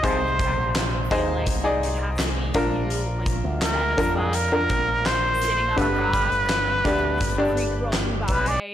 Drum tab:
HH |x-x-x-x-x-x-x-x-|x-x-x-x-x-x-x-x-|x-xxx-x-x-x-x-xx|
CP |----x-------x---|----x-------x---|----x-------x---|
SD |----o-------o-o-|----o-------o-o-|----o-------o---|
BD |o-o---o-o-----o-|--o---o---o-----|o-o---o-o-----o-|